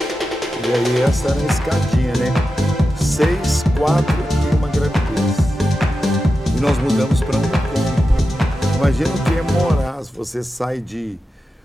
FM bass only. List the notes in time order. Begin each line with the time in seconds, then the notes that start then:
1.28 C2
1.72 G1
2.15 C2
2.58 G1
3.01 D2
3.44 D1
3.87 D2
4.31 D1
4.74 G1
5.17 G2
5.60 G1
6.03 G2
6.46 A1
6.90 A2
7.33 A1
7.76 A1
8.19 C2
8.62 G1
9.05 C2
9.49 G1